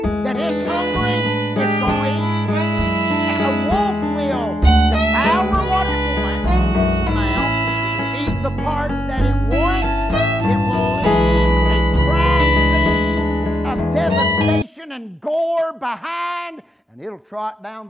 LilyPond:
<<
  \new Staff \with { instrumentName = "Fiddle" } { \time 12/8 \key e \mixolydian \tempo 4. = 66 r4 b'4. g'8 d'8 e'8 e'2~ | e'4 r8 fis''8 e''8 b'8 b'4. fis'4 e'8~ | e'2~ e'8 r4 e''8 a''8 e''8 a''4 | b''4. b''2. r8 b''8 gis''8 | }
  \new Staff \with { instrumentName = "Steel-string acoustic guitar" } { \clef bass \time 12/8 \key e \mixolydian << { gis8 b16 d'16 gis4 d'8 gis8 gis8 d'8 gis4 d'8 gis8 | gis8 d'8 gis4 d'8 gis8 gis8 d'8 gis2 | cis'8 cis'8 cis'4 cis'8 cis'8 cis'8 e'8 cis'2 | <e gis d' gis'>8 d'8 gis4 b16 d'16 gis8 gis8 d'8 gis2 | } \\ { e,4 r8 e,4 r8 e,4 r8 e,4 r8 | e,4 r8 e,4 r8 e,4 r8 e,8 fis,8 gis,8 | a,4 r8 a,4 r8 a,4 r8 a,8 g,8 fis,8 | e,4 r8 e,4 r8 e,4 r8 e,8 fis,8 gis,8 | } >> }
  \new Staff \with { instrumentName = "Upright bass" } { \clef bass \time 12/8 \key e \mixolydian e,4. a,4. gis,4. fis,4. | e,4. d,4. cis,4. b,,4. | a,,4. fis,,4. g,,4. a,,4. | b,,4. cis,4. d,4. e,4. | }
>>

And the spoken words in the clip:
that it's hungry, it's going to eat. And a wolf will devour what it wants. Listen now, it will eat the parts that it wants. It will leave a crime scene of devastation and gore behind and it'll trot down